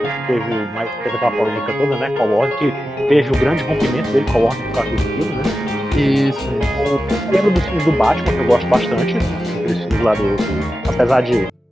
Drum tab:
HH |-------|-------|xxxxxxx|xxxxxxx|
SD |-------|-------|--oo---|--o----|
BD |-------|-------|o---o--|o---o--|

HH |xxxxxxx|xxxxxxx|xxxxxxx|
SD |--oo---|--o-oo-|--o----|
BD |o---o--|o---o--|o---o--|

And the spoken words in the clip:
Teve, o, mais- teve aquela polêmica toda, né? Com a Warner, que teve o grande rompimento dele com a Warner por causa desse filme, né? Isso, isso. Eu lembro dos filmes do Batman, que eu gosto bastante. Aqueles filmes lá do. do- apesar de